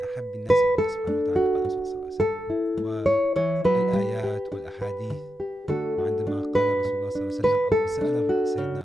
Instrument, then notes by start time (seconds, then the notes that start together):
nylon-string guitar
Already playing: A2 B4
0.49 D3 B4
0.78 A4
1.07 A3 D4
1.36 F#4
1.65 A2
2.20 A2 A4
2.50 E4
2.78 A3
3.06 C#5
3.36 E3 C#5
3.64 F#3 B4
3.93 G3 G4
4.23 G4
4.52 D4 G4
4.81 B4
5.10 D3
5.40 G4
5.68 D3 A3 D4 F#4 A4
5.98 F#4
6.27 A3 D4
6.55 B4
6.85 A2
7.15 D4
7.43 D3 B4
7.72 A4
8.01 A3 D4
8.29 F#4
8.58 C#3